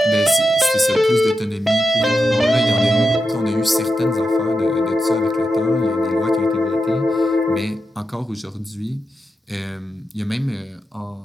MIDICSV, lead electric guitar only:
0, 0, Header, 1, 2, 480
1, 0, Start_track
1, 0, Key_signature, 0, "minor"
1, 0, Tempo, 672646
1, 665, Tempo, 714286
1, 1625, Tempo, 779221
1, 2095, Time_signature, 12, 3, 24, 8
1, 6099, End_track
2, 0, Start_track
2, 0, Title_t, "Lead electric guitar"
2, 0, Program_c, 0, 29
2, 0, Note_on_c, 0, 74, 85
2, 186, Note_off_c, 0, 74, 0
2, 196, Note_on_c, 0, 76, 85
2, 422, Note_off_c, 0, 76, 0
2, 440, Note_on_c, 0, 72, 88
2, 667, Note_off_c, 0, 72, 0
2, 685, Note_on_c, 0, 69, 93
2, 902, Note_off_c, 0, 69, 0
2, 1161, Note_on_c, 0, 76, 94
2, 1384, Note_off_c, 0, 76, 0
2, 1409, Note_on_c, 0, 72, 90
2, 1633, Note_off_c, 0, 72, 0
2, 1652, Note_on_c, 0, 76, 91
2, 1864, Note_off_c, 0, 76, 0
2, 1884, Note_on_c, 0, 76, 92
2, 2101, Note_off_c, 0, 76, 0
2, 6099, End_track
0, 0, End_of_file